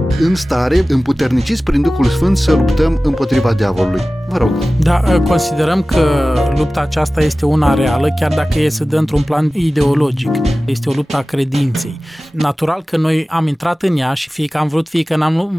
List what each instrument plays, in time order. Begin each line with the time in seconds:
0.10 upright bass C#2, brush sweep, kick, snare, crash
0.74 upright bass D#2, snare, hi-hat pedal
1.19 snare
1.38 upright bass C#2, brush sweep, snare
1.84 grand piano F#4
2.03 upright bass C2, grand piano A#4, snare, hi-hat pedal
2.47 grand piano D#3 G#3 C#4 F4 C5, snare
2.67 upright bass F1, grand piano B4, brush sweep, snare
3.12 grand piano C5, muted upright bass stroke
3.32 upright bass G#1, grand piano C#5, snare, hi-hat pedal
3.76 grand piano D#5, snare
3.97 upright bass A#1, grand piano D5, brush sweep, snare
4.41 grand piano F3 G#3 B3 D4, kick
4.61 upright bass B1, snare, hi-hat pedal
5.06 grand piano D#3 G#3 C#4 F4, snare
5.26 upright bass D#2, grand piano F4 A#4 C#5 F5, brush sweep, snare
5.91 upright bass C2, grand piano D#4 F#4 A#4 D#5, snare, hi-hat pedal
6.35 grand piano F4 A#4 C#5 F5, snare
6.56 upright bass C#2, brush sweep, snare
7.20 upright bass D#2, snare, hi-hat pedal
7.65 grand piano D#3 A3 C4 C#4, kick
7.85 upright bass F2, grand piano F5, brush sweep, snare
8.30 grand piano D#5, snare
8.50 upright bass A2, snare, hi-hat pedal
9.15 upright bass C#3, brush sweep, snare
9.59 muted upright bass stroke
9.80 upright bass C3, snare, hi-hat pedal
10.25 grand piano D#3 G#3 C#4 F4
10.44 upright bass A#2, snare
10.89 snare
11.09 snare, hi-hat pedal
11.54 snare
11.74 high tom
12.19 snare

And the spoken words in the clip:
în stare, împuterniciți prin Duhul Sfânt, să luptăm împotriva diavolului. Vă rog. Da, ă, considerăm că lupta aceasta este una reală, chiar dacă e să dă într-un plan ideologic. Este o luptă a credinței. Natural că noi am intrat în ea și fie că am vrut, fie că n-am